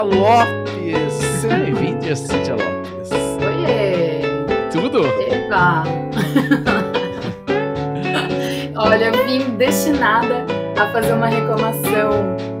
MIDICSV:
0, 0, Header, 1, 5, 480
1, 0, Start_track
1, 0, Key_signature, 2, "major"
1, 0, Tempo, 545455
1, 92, Time_signature, 4, 2, 24, 8
1, 11088, End_track
2, 0, Start_track
2, 0, Title_t, "Hollow-body jazz guitar"
2, 0, Program_c, 0, 26
2, 110, Note_on_c, 0, 71, 99
2, 348, Note_off_c, 0, 71, 0
2, 354, Note_on_c, 0, 73, 106
2, 835, Note_off_c, 0, 73, 0
2, 838, Note_on_c, 0, 71, 94
2, 1072, Note_off_c, 0, 71, 0
2, 1083, Note_on_c, 0, 69, 87
2, 1292, Note_off_c, 0, 69, 0
2, 1324, Note_on_c, 0, 67, 74
2, 1757, Note_off_c, 0, 67, 0
2, 2058, Note_on_c, 0, 71, 89
2, 2283, Note_off_c, 0, 71, 0
2, 2289, Note_on_c, 0, 73, 102
2, 2766, Note_off_c, 0, 73, 0
2, 2769, Note_on_c, 0, 71, 96
2, 2999, Note_off_c, 0, 71, 0
2, 3010, Note_on_c, 0, 69, 82
2, 3239, Note_off_c, 0, 69, 0
2, 3244, Note_on_c, 0, 71, 85
2, 3724, Note_off_c, 0, 71, 0
2, 3727, Note_on_c, 0, 69, 76
2, 3958, Note_off_c, 0, 69, 0
2, 3967, Note_on_c, 0, 69, 87
2, 4198, Note_off_c, 0, 69, 0
2, 4203, Note_on_c, 0, 71, 83
2, 4436, Note_off_c, 0, 71, 0
2, 4443, Note_on_c, 0, 72, 77
2, 4676, Note_off_c, 0, 72, 0
2, 4688, Note_on_c, 0, 69, 77
2, 5597, Note_off_c, 0, 69, 0
2, 5886, Note_on_c, 0, 69, 87
2, 6118, Note_off_c, 0, 69, 0
2, 6119, Note_on_c, 0, 71, 100
2, 6599, Note_on_c, 0, 69, 89
2, 6601, Note_off_c, 0, 71, 0
2, 7081, Note_off_c, 0, 69, 0
2, 7085, Note_on_c, 0, 66, 73
2, 7517, Note_off_c, 0, 66, 0
2, 7800, Note_on_c, 0, 71, 93
2, 8012, Note_off_c, 0, 71, 0
2, 8039, Note_on_c, 0, 73, 110
2, 8510, Note_off_c, 0, 73, 0
2, 8514, Note_on_c, 0, 71, 94
2, 8951, Note_off_c, 0, 71, 0
2, 8998, Note_on_c, 0, 69, 78
2, 9233, Note_off_c, 0, 69, 0
2, 9236, Note_on_c, 0, 71, 85
2, 9472, Note_off_c, 0, 71, 0
2, 9478, Note_on_c, 0, 73, 92
2, 9960, Note_off_c, 0, 73, 0
2, 9962, Note_on_c, 0, 69, 83
2, 10194, Note_off_c, 0, 69, 0
2, 10201, Note_on_c, 0, 71, 79
2, 10434, Note_off_c, 0, 71, 0
2, 10443, Note_on_c, 0, 69, 80
2, 11088, Note_off_c, 0, 69, 0
2, 11088, End_track
3, 0, Start_track
3, 0, Title_t, "Nylon-string guitar"
3, 0, Program_c, 1, 24
3, 88, Note_on_c, 1, 56, 55
3, 93, Note_on_c, 1, 62, 60
3, 95, Note_on_c, 1, 66, 55
3, 99, Note_on_c, 1, 71, 60
3, 773, Note_off_c, 1, 62, 0
3, 776, Note_off_c, 1, 66, 0
3, 776, Note_off_c, 1, 71, 0
3, 809, Note_on_c, 1, 59, 57
3, 815, Note_on_c, 1, 65, 54
3, 817, Note_on_c, 1, 69, 60
3, 1028, Note_off_c, 1, 56, 0
3, 1052, Note_on_c, 1, 49, 55
3, 1494, Note_off_c, 1, 59, 0
3, 1495, Note_off_c, 1, 65, 0
3, 1497, Note_off_c, 1, 69, 0
3, 1538, Note_on_c, 1, 59, 51
3, 1543, Note_on_c, 1, 65, 51
3, 1549, Note_on_c, 1, 69, 54
3, 1978, Note_off_c, 1, 59, 0
3, 1981, Note_off_c, 1, 65, 0
3, 1982, Note_off_c, 1, 69, 0
3, 1990, Note_off_c, 1, 49, 0
3, 2013, Note_on_c, 1, 54, 61
3, 2017, Note_on_c, 1, 61, 56
3, 2020, Note_on_c, 1, 64, 55
3, 2022, Note_on_c, 1, 69, 65
3, 2493, Note_off_c, 1, 61, 0
3, 2494, Note_off_c, 1, 64, 0
3, 2496, Note_off_c, 1, 69, 0
3, 2736, Note_on_c, 1, 61, 65
3, 2742, Note_on_c, 1, 64, 62
3, 2742, Note_on_c, 1, 69, 61
3, 2950, Note_off_c, 1, 54, 0
3, 2975, Note_on_c, 1, 49, 57
3, 3178, Note_off_c, 1, 61, 0
3, 3179, Note_off_c, 1, 64, 0
3, 3180, Note_off_c, 1, 69, 0
3, 3218, Note_on_c, 1, 61, 64
3, 3222, Note_on_c, 1, 64, 62
3, 3227, Note_on_c, 1, 69, 73
3, 3898, Note_off_c, 1, 61, 0
3, 3901, Note_off_c, 1, 64, 0
3, 3902, Note_off_c, 1, 69, 0
3, 3911, Note_off_c, 1, 49, 0
3, 3940, Note_on_c, 1, 57, 55
3, 3943, Note_on_c, 1, 60, 53
3, 3946, Note_on_c, 1, 67, 61
3, 3950, Note_on_c, 1, 71, 67
3, 4415, Note_off_c, 1, 60, 0
3, 4418, Note_off_c, 1, 67, 0
3, 4419, Note_off_c, 1, 71, 0
3, 4658, Note_on_c, 1, 60, 56
3, 4663, Note_on_c, 1, 66, 53
3, 4667, Note_on_c, 1, 71, 56
3, 4874, Note_off_c, 1, 57, 0
3, 4904, Note_on_c, 1, 50, 51
3, 5098, Note_off_c, 1, 60, 0
3, 5101, Note_off_c, 1, 66, 0
3, 5103, Note_off_c, 1, 71, 0
3, 5140, Note_on_c, 1, 60, 58
3, 5143, Note_on_c, 1, 66, 59
3, 5150, Note_on_c, 1, 71, 62
3, 5820, Note_off_c, 1, 60, 0
3, 5822, Note_off_c, 1, 66, 0
3, 5823, Note_off_c, 1, 71, 0
3, 5836, Note_off_c, 1, 50, 0
3, 5861, Note_on_c, 1, 55, 55
3, 5862, Note_on_c, 1, 61, 52
3, 5867, Note_on_c, 1, 66, 55
3, 5868, Note_on_c, 1, 71, 58
3, 6336, Note_off_c, 1, 61, 0
3, 6337, Note_off_c, 1, 66, 0
3, 6339, Note_off_c, 1, 71, 0
3, 6579, Note_on_c, 1, 61, 53
3, 6582, Note_on_c, 1, 66, 59
3, 6587, Note_on_c, 1, 71, 62
3, 6795, Note_off_c, 1, 55, 0
3, 6819, Note_on_c, 1, 50, 54
3, 7259, Note_off_c, 1, 61, 0
3, 7260, Note_off_c, 1, 66, 0
3, 7263, Note_off_c, 1, 71, 0
3, 7299, Note_on_c, 1, 61, 48
3, 7304, Note_on_c, 1, 66, 48
3, 7309, Note_on_c, 1, 71, 58
3, 7606, Note_off_c, 1, 61, 0
3, 7609, Note_off_c, 1, 66, 0
3, 7610, Note_off_c, 1, 71, 0
3, 7753, Note_off_c, 1, 50, 0
3, 7773, Note_on_c, 1, 55, 58
3, 7775, Note_on_c, 1, 45, 57
3, 7779, Note_on_c, 1, 61, 59
3, 7782, Note_on_c, 1, 64, 61
3, 8455, Note_off_c, 1, 55, 0
3, 8459, Note_off_c, 1, 61, 0
3, 8460, Note_off_c, 1, 64, 0
3, 8494, Note_on_c, 1, 55, 59
3, 8498, Note_on_c, 1, 61, 59
3, 8502, Note_on_c, 1, 64, 62
3, 8711, Note_off_c, 1, 45, 0
3, 8733, Note_on_c, 1, 52, 54
3, 9175, Note_off_c, 1, 55, 0
3, 9178, Note_off_c, 1, 61, 0
3, 9179, Note_off_c, 1, 64, 0
3, 9215, Note_on_c, 1, 55, 52
3, 9221, Note_on_c, 1, 61, 51
3, 9222, Note_on_c, 1, 64, 54
3, 9656, Note_off_c, 1, 55, 0
3, 9657, Note_off_c, 1, 61, 0
3, 9660, Note_off_c, 1, 64, 0
3, 9669, Note_off_c, 1, 52, 0
3, 9698, Note_on_c, 1, 50, 59
3, 9701, Note_on_c, 1, 54, 61
3, 9704, Note_on_c, 1, 61, 65
3, 9708, Note_on_c, 1, 57, 53
3, 10378, Note_off_c, 1, 54, 0
3, 10380, Note_off_c, 1, 57, 0
3, 10380, Note_off_c, 1, 61, 0
3, 10416, Note_on_c, 1, 54, 58
3, 10421, Note_on_c, 1, 57, 61
3, 10422, Note_on_c, 1, 61, 67
3, 10632, Note_off_c, 1, 50, 0
3, 10658, Note_on_c, 1, 45, 57
3, 11088, Note_off_c, 1, 45, 0
3, 11088, Note_off_c, 1, 54, 0
3, 11088, Note_off_c, 1, 57, 0
3, 11088, Note_off_c, 1, 61, 0
3, 11088, End_track
4, 0, Start_track
4, 0, Title_t, "Upright bass"
4, 0, Program_c, 2, 32
4, 94, Note_on_c, 2, 32, 84
4, 779, Note_off_c, 2, 32, 0
4, 815, Note_on_c, 2, 38, 79
4, 1037, Note_off_c, 2, 38, 0
4, 1055, Note_on_c, 2, 37, 85
4, 1501, Note_off_c, 2, 37, 0
4, 1537, Note_on_c, 2, 33, 83
4, 1982, Note_off_c, 2, 33, 0
4, 2017, Note_on_c, 2, 42, 85
4, 2701, Note_off_c, 2, 42, 0
4, 2737, Note_on_c, 2, 37, 78
4, 2959, Note_off_c, 2, 37, 0
4, 2978, Note_on_c, 2, 37, 90
4, 3423, Note_off_c, 2, 37, 0
4, 3457, Note_on_c, 2, 35, 85
4, 3903, Note_off_c, 2, 35, 0
4, 3935, Note_on_c, 2, 33, 85
4, 4620, Note_off_c, 2, 33, 0
4, 4655, Note_on_c, 2, 33, 77
4, 4878, Note_off_c, 2, 33, 0
4, 4895, Note_on_c, 2, 38, 87
4, 5342, Note_off_c, 2, 38, 0
4, 5375, Note_on_c, 2, 38, 80
4, 5822, Note_off_c, 2, 38, 0
4, 5855, Note_on_c, 2, 31, 79
4, 6540, Note_off_c, 2, 31, 0
4, 6576, Note_on_c, 2, 38, 74
4, 6799, Note_off_c, 2, 38, 0
4, 6818, Note_on_c, 2, 38, 89
4, 7263, Note_off_c, 2, 38, 0
4, 7289, Note_on_c, 2, 40, 85
4, 7738, Note_off_c, 2, 40, 0
4, 7776, Note_on_c, 2, 33, 81
4, 8460, Note_off_c, 2, 33, 0
4, 8495, Note_on_c, 2, 40, 79
4, 8718, Note_off_c, 2, 40, 0
4, 8735, Note_on_c, 2, 40, 91
4, 9181, Note_off_c, 2, 40, 0
4, 9212, Note_on_c, 2, 33, 87
4, 9659, Note_off_c, 2, 33, 0
4, 9694, Note_on_c, 2, 38, 83
4, 10378, Note_off_c, 2, 38, 0
4, 10411, Note_on_c, 2, 33, 79
4, 10635, Note_off_c, 2, 33, 0
4, 10651, Note_on_c, 2, 33, 90
4, 11088, Note_off_c, 2, 33, 0
4, 11088, End_track
5, 0, Start_track
5, 0, Title_t, "Drums"
5, 95, Note_on_c, 9, 36, 56
5, 96, Note_on_c, 9, 38, 23
5, 183, Note_off_c, 9, 36, 0
5, 184, Note_off_c, 9, 38, 0
5, 335, Note_on_c, 9, 38, 23
5, 423, Note_off_c, 9, 38, 0
5, 576, Note_on_c, 9, 37, 53
5, 576, Note_on_c, 9, 38, 22
5, 664, Note_off_c, 9, 37, 0
5, 664, Note_off_c, 9, 38, 0
5, 816, Note_on_c, 9, 36, 25
5, 817, Note_on_c, 9, 38, 26
5, 904, Note_off_c, 9, 36, 0
5, 905, Note_off_c, 9, 38, 0
5, 1054, Note_on_c, 9, 37, 57
5, 1054, Note_on_c, 9, 38, 23
5, 1056, Note_on_c, 9, 36, 56
5, 1142, Note_off_c, 9, 37, 0
5, 1142, Note_off_c, 9, 38, 0
5, 1144, Note_off_c, 9, 36, 0
5, 1296, Note_on_c, 9, 38, 23
5, 1384, Note_off_c, 9, 38, 0
5, 1537, Note_on_c, 9, 38, 23
5, 1625, Note_off_c, 9, 38, 0
5, 1777, Note_on_c, 9, 36, 21
5, 1777, Note_on_c, 9, 38, 21
5, 1865, Note_off_c, 9, 36, 0
5, 1865, Note_off_c, 9, 38, 0
5, 2018, Note_on_c, 9, 36, 57
5, 2018, Note_on_c, 9, 37, 60
5, 2018, Note_on_c, 9, 38, 23
5, 2106, Note_off_c, 9, 36, 0
5, 2106, Note_off_c, 9, 37, 0
5, 2106, Note_off_c, 9, 38, 0
5, 2262, Note_on_c, 9, 38, 23
5, 2350, Note_off_c, 9, 38, 0
5, 2496, Note_on_c, 9, 38, 23
5, 2584, Note_off_c, 9, 38, 0
5, 2737, Note_on_c, 9, 36, 24
5, 2739, Note_on_c, 9, 37, 64
5, 2739, Note_on_c, 9, 38, 25
5, 2825, Note_off_c, 9, 36, 0
5, 2827, Note_off_c, 9, 37, 0
5, 2827, Note_off_c, 9, 38, 0
5, 2978, Note_on_c, 9, 36, 57
5, 2979, Note_on_c, 9, 38, 24
5, 3066, Note_off_c, 9, 36, 0
5, 3067, Note_off_c, 9, 38, 0
5, 3216, Note_on_c, 9, 38, 22
5, 3304, Note_off_c, 9, 38, 0
5, 3457, Note_on_c, 9, 37, 58
5, 3457, Note_on_c, 9, 38, 24
5, 3545, Note_off_c, 9, 37, 0
5, 3545, Note_off_c, 9, 38, 0
5, 3698, Note_on_c, 9, 36, 20
5, 3702, Note_on_c, 9, 38, 22
5, 3786, Note_off_c, 9, 36, 0
5, 3790, Note_off_c, 9, 38, 0
5, 3937, Note_on_c, 9, 36, 58
5, 3939, Note_on_c, 9, 38, 24
5, 4025, Note_off_c, 9, 36, 0
5, 4027, Note_off_c, 9, 38, 0
5, 4175, Note_on_c, 9, 38, 23
5, 4263, Note_off_c, 9, 38, 0
5, 4413, Note_on_c, 9, 37, 56
5, 4413, Note_on_c, 9, 38, 23
5, 4501, Note_off_c, 9, 37, 0
5, 4501, Note_off_c, 9, 38, 0
5, 4655, Note_on_c, 9, 38, 26
5, 4656, Note_on_c, 9, 36, 24
5, 4743, Note_off_c, 9, 38, 0
5, 4744, Note_off_c, 9, 36, 0
5, 4896, Note_on_c, 9, 37, 58
5, 4896, Note_on_c, 9, 38, 23
5, 4897, Note_on_c, 9, 36, 55
5, 4984, Note_off_c, 9, 37, 0
5, 4984, Note_off_c, 9, 38, 0
5, 4985, Note_off_c, 9, 36, 0
5, 5141, Note_on_c, 9, 38, 22
5, 5229, Note_off_c, 9, 38, 0
5, 5381, Note_on_c, 9, 38, 23
5, 5469, Note_off_c, 9, 38, 0
5, 5617, Note_on_c, 9, 36, 21
5, 5617, Note_on_c, 9, 38, 21
5, 5705, Note_off_c, 9, 36, 0
5, 5705, Note_off_c, 9, 38, 0
5, 5857, Note_on_c, 9, 36, 59
5, 5857, Note_on_c, 9, 37, 56
5, 5857, Note_on_c, 9, 38, 25
5, 5945, Note_off_c, 9, 36, 0
5, 5945, Note_off_c, 9, 37, 0
5, 5945, Note_off_c, 9, 38, 0
5, 6098, Note_on_c, 9, 38, 22
5, 6186, Note_off_c, 9, 38, 0
5, 6339, Note_on_c, 9, 38, 23
5, 6427, Note_off_c, 9, 38, 0
5, 6576, Note_on_c, 9, 36, 26
5, 6576, Note_on_c, 9, 37, 58
5, 6576, Note_on_c, 9, 38, 23
5, 6664, Note_off_c, 9, 36, 0
5, 6664, Note_off_c, 9, 37, 0
5, 6664, Note_off_c, 9, 38, 0
5, 6817, Note_on_c, 9, 36, 56
5, 6818, Note_on_c, 9, 38, 22
5, 6905, Note_off_c, 9, 36, 0
5, 6906, Note_off_c, 9, 38, 0
5, 7057, Note_on_c, 9, 38, 22
5, 7145, Note_off_c, 9, 38, 0
5, 7296, Note_on_c, 9, 37, 54
5, 7296, Note_on_c, 9, 38, 23
5, 7384, Note_off_c, 9, 37, 0
5, 7384, Note_off_c, 9, 38, 0
5, 7535, Note_on_c, 9, 36, 21
5, 7537, Note_on_c, 9, 38, 22
5, 7623, Note_off_c, 9, 36, 0
5, 7625, Note_off_c, 9, 38, 0
5, 7776, Note_on_c, 9, 36, 58
5, 7776, Note_on_c, 9, 38, 24
5, 7864, Note_off_c, 9, 36, 0
5, 7864, Note_off_c, 9, 38, 0
5, 8021, Note_on_c, 9, 38, 24
5, 8109, Note_off_c, 9, 38, 0
5, 8258, Note_on_c, 9, 37, 52
5, 8258, Note_on_c, 9, 38, 22
5, 8346, Note_off_c, 9, 37, 0
5, 8346, Note_off_c, 9, 38, 0
5, 8496, Note_on_c, 9, 36, 26
5, 8504, Note_on_c, 9, 38, 23
5, 8584, Note_off_c, 9, 36, 0
5, 8592, Note_off_c, 9, 38, 0
5, 8736, Note_on_c, 9, 36, 58
5, 8737, Note_on_c, 9, 37, 60
5, 8737, Note_on_c, 9, 38, 23
5, 8824, Note_off_c, 9, 36, 0
5, 8825, Note_off_c, 9, 37, 0
5, 8825, Note_off_c, 9, 38, 0
5, 8983, Note_on_c, 9, 38, 22
5, 9071, Note_off_c, 9, 38, 0
5, 9219, Note_on_c, 9, 38, 23
5, 9307, Note_off_c, 9, 38, 0
5, 9455, Note_on_c, 9, 36, 21
5, 9459, Note_on_c, 9, 38, 22
5, 9543, Note_off_c, 9, 36, 0
5, 9547, Note_off_c, 9, 38, 0
5, 9695, Note_on_c, 9, 36, 57
5, 9695, Note_on_c, 9, 37, 60
5, 9695, Note_on_c, 9, 38, 25
5, 9783, Note_off_c, 9, 36, 0
5, 9783, Note_off_c, 9, 37, 0
5, 9783, Note_off_c, 9, 38, 0
5, 9938, Note_on_c, 9, 38, 22
5, 10026, Note_off_c, 9, 38, 0
5, 10174, Note_on_c, 9, 38, 23
5, 10262, Note_off_c, 9, 38, 0
5, 10413, Note_on_c, 9, 36, 24
5, 10414, Note_on_c, 9, 37, 62
5, 10414, Note_on_c, 9, 38, 25
5, 10501, Note_off_c, 9, 36, 0
5, 10502, Note_off_c, 9, 37, 0
5, 10502, Note_off_c, 9, 38, 0
5, 10652, Note_on_c, 9, 38, 22
5, 10653, Note_on_c, 9, 36, 57
5, 10740, Note_off_c, 9, 38, 0
5, 10741, Note_off_c, 9, 36, 0
5, 10893, Note_on_c, 9, 38, 22
5, 10981, Note_off_c, 9, 38, 0
5, 11088, End_track
0, 0, End_of_file